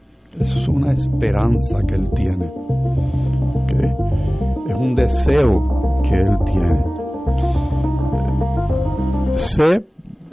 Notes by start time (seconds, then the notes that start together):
0.40 C2 A#3, shaker
0.56 F4
0.69 D4, darbuka ka, darbuka tek, darbuka dum, shaker
0.84 C2 D4, darbuka ka, shaker
0.97 D#4, shaker
1.13 D4, darbuka tek
1.26 C2 A#3, shaker
1.42 D4, shaker
1.54 A#3, shaker
1.70 G1 F4, shaker
1.82 D4, darbuka dum, shaker
1.99 G4, shaker
2.12 C2 A#3, darbuka dum, shaker
2.27 D#4, shaker
2.40 A#3, shaker
2.56 D4, shaker
2.69 C2 A#3, shaker
2.84 F4, darbuka tek, shaker
2.97 D4, darbuka dum, shaker
3.13 C2 D4, darbuka ka, shaker
3.26 D#4, shaker
3.41 D4, darbuka tek, shaker
3.54 C2 A#3, shaker
3.70 D4, shaker
3.83 A#3, shaker
3.98 G1 F4, shaker
4.11 D4, darbuka dum, shaker
4.27 G4, shaker
4.40 C2 A#3, shaker
4.56 D#4, shaker
4.69 A#3, shaker
4.84 D4, shaker
4.97 C2 A#3, shaker
5.13 F4, shaker
5.25 D4, darbuka ka, darbuka tek, darbuka dum, shaker
5.41 C2 D4, darbuka ka, shaker
5.54 D#4, shaker
5.70 D4, darbuka tek, shaker
5.83 C2 A#3, shaker
5.99 D4, shaker
6.12 A#3, shaker
6.27 G1 F4, shaker
6.40 D4, darbuka dum, shaker
6.56 G4, shaker
6.68 C2 A#3, darbuka dum, shaker
6.85 D#4, shaker
6.98 A#3, shaker
7.14 D4, shaker
7.26 C2 A#3, shaker
7.42 F4, darbuka tek, shaker
7.54 D4, darbuka dum, shaker
7.70 C2 D4, darbuka ka, shaker
7.84 D#4, shaker
7.99 D4, darbuka tek, shaker
8.11 C2 A#3, shaker
8.28 D4, shaker
8.41 A#3, shaker
8.56 G1 F4, shaker
8.69 C4, darbuka dum, shaker
8.85 D#4, shaker
8.97 C2 D#4, shaker
9.13 D4, shaker
9.26 C4, shaker
9.42 A#3, shaker